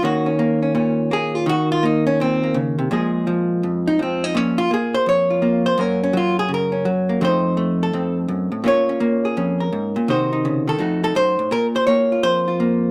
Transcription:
0.03 D#3 A#3 C#4 F#4
0.26 C#4
0.39 A#3
0.62 C#4
0.75 A#2 C#4
1.11 A#3 G#4
1.35 F4
1.46 D#3 F#4
1.72 F4
1.83 A#3 D#4
2.07 C#4
2.20 A#2 C4
2.44 A#3
2.54 C#3
2.79 C3
2.91 A#2 F3 G#3 G#4
3.27 F3
3.63 F2
3.88 D#4
3.99 F3 C4
4.24 D#4
4.35 A#2 C#4
4.58 F4
4.71 A#3 G#4
4.94 C5
5.06 F2 C#5
5.30 F4
5.42 A#3 F4
5.66 C5
5.78 F#2 F#3 A#3 C#4 A#4
6.03 C#4
6.13 F#3 F4
6.39 G#4
6.48 C#3
6.54 A#4
6.72 C#4
6.85 F#3
7.09 A#3
7.21 F2 A3 C4 D#4 C5
7.57 A3
7.83 A4
7.93 F2 C4
8.28 F#2
8.52 A2
8.64 A#2 A#3 C#4 F4 C#5
8.89 C#4
9.00 A#3
9.25 G#4
9.37 F2 C#4
9.60 A#4
9.73 G#2
9.96 A#2
10.08 C3 D#3 D#4 F#4 C5
10.33 D#4
10.45 C#3
10.68 D#3 A4
10.78 F2 A3 D#4 F#4
11.03 D#4 A4
11.15 F#2 C5
11.39 A2
11.51 A#2 A#4
11.76 C5
11.87 A#3 C#5
12.12 F4
12.23 F2 C5
12.48 F4
12.60 A#3

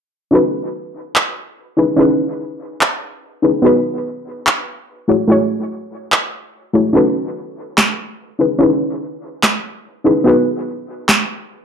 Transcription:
0.31 C#4 D#4 F#4 A4
0.35 B4
1.16 clap
1.77 C#4 D#4 E4 G#4 B4
1.96 C#4 D#4 E4 G#4 B4
2.81 clap
3.42 C#4 D#4 E4 G#4 B4
3.62 B3 D#4 F#4 G#4
3.66 B4
4.47 clap
5.08 A3 E4 F#4 G#4 C#5
5.28 A3 E4 F#4 G#4
5.32 C#5
6.12 clap
6.73 A3 E4 F#4 G#4 C#5
6.93 C#4 D#4 F#4 A4
6.97 B4
7.78 snare, clap
8.39 C#4 D#4 E4 G#4 B4
8.59 C#4 D#4 E4 G#4
8.63 B4
9.43 snare, clap
10.04 C#4 D#4 E4 G#4 B4
10.24 B3 D#4 F#4 G#4
10.28 B4
11.09 snare, clap

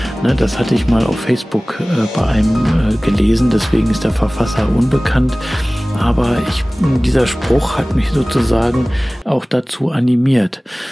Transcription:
Already playing: D#2 D#3 G3 A#3 D#4 F4 G4 A#4 C5 D#5 F5, riser
0.05 snare, open hi-hat
0.16 D#3 A#3 D#4 F4 G4, closed hi-hat
0.29 G3 D#4 F4 A#4 D#5 G5, kick, snare, closed hi-hat
0.41 snare, closed hi-hat
0.52 D#3 A#3 D#4 F4 G4, snare, open hi-hat
0.64 G3 D#4 F4 A#4 D#5, snare, closed hi-hat
0.76 kick, snare, closed hi-hat
0.88 D#3 A#3 D#4 F4 G4, snare, closed hi-hat
1.00 snare, open hi-hat
1.12 G3 D#4 F4 A#4 C#5, snare, closed hi-hat
1.24 reverse cymbal
2.19 G#1 G#3 C4 D#4 C5 D#5 D#6, kick, closed hi-hat, crash, ride, impact, shaker
2.31 closed hi-hat
2.43 open hi-hat, ride, shaker
2.55 G#1 G#3 C4 D#4 C5 D#5 D#6, closed hi-hat, shaker
2.67 kick, clap, closed hi-hat, ride, shaker
2.79 closed hi-hat, shaker
2.91 open hi-hat, ride, shaker
3.03 G#1 G#3 C4 D#4 C5 D#5 D#6, cross-stick, closed hi-hat, shaker
3.14 kick, closed hi-hat, ride, shaker
3.26 closed hi-hat, shaker
3.38 G#1 G#3 C4 D#4 C5 D#5 D#6, open hi-hat, ride, shaker
3.50 closed hi-hat, shaker
3.62 kick, clap, closed hi-hat, ride, shaker
3.74 G#1 G#3 C4 D#4 C5 D#5 D#6, cross-stick, closed hi-hat
3.86 open hi-hat, ride, shaker
3.98 closed hi-hat, shaker
4.10 G#1 G#3 C4 D#4 C5 D#5 D#6, kick, closed hi-hat, ride, shaker
4.22 closed hi-hat
4.34 open hi-hat, ride, shaker
4.45 G#1 G#3 C4 D#4 C5 D#5 D#6, closed hi-hat, shaker
4.57 kick, clap, closed hi-hat, ride, shaker
4.69 closed hi-hat, shaker
4.81 open hi-hat, ride, shaker
4.93 G#1 G#3 C4 D#4 C5 D#5 D#6, cross-stick, closed hi-hat, shaker
5.05 kick, closed hi-hat, ride, shaker
5.17 closed hi-hat, shaker
5.29 G#1 G#3 C4 D#4 C5 D#5 D#6, open hi-hat, ride, shaker
5.41 cross-stick, closed hi-hat, shaker
5.53 kick, clap, closed hi-hat, ride, shaker
5.64 G#2 G#3 C4 D#4 C5 D#5 D#6, closed hi-hat
5.76 open hi-hat, ride, shaker
5.88 closed hi-hat, shaker
6.00 D#2 D#3 G3 D#4 F4 G4 A#4 D#5 D#6, kick, closed hi-hat, ride, shaker
6.12 closed hi-hat
6.24 open hi-hat, ride, shaker
6.36 D#2 G3 D#4 F4 A#4 D#5 D#6, closed hi-hat, shaker
6.48 kick, clap, closed hi-hat, ride, shaker
6.60 closed hi-hat, shaker
6.72 open hi-hat, ride, shaker
6.84 D#2 G3 D#4 F4 A#4 C#5 C#6, cross-stick, closed hi-hat, shaker
6.95 kick, closed hi-hat, ride, shaker
7.07 closed hi-hat, shaker
7.19 D#2 G3 D#4 F4 A#4 D#5 D#6, open hi-hat, ride, shaker
7.31 closed hi-hat, shaker
7.43 kick, clap, closed hi-hat, ride, shaker
7.55 D#2 G3 D#4 F4 A#4 D#5 D#6, cross-stick, closed hi-hat
7.67 open hi-hat, ride, shaker
7.79 closed hi-hat, shaker
7.91 D#2 G3 D#4 F4 A#4 D#5 D#6, kick, closed hi-hat, ride, shaker
8.03 closed hi-hat
8.14 open hi-hat, ride, shaker
8.26 D#2 G3 D#4 F4 A#4 D#5 D#6, closed hi-hat, shaker
8.38 kick, clap, closed hi-hat, ride, shaker
8.50 closed hi-hat, shaker
8.62 open hi-hat, ride, shaker
8.74 D#2 G3 D#4 F4 A#4 C#5 C#6, cross-stick, closed hi-hat, shaker
8.86 kick, closed hi-hat, ride, shaker
8.98 closed hi-hat, shaker
9.10 open hi-hat, ride, shaker

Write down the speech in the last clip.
Ne? Das hatte ich mal auf Facebook äh, bei einem äh, gelesen, deswegen ist der Verfasser unbekannt. Aber ich, dieser Spruch hat mich sozusagen auch dazu animiert.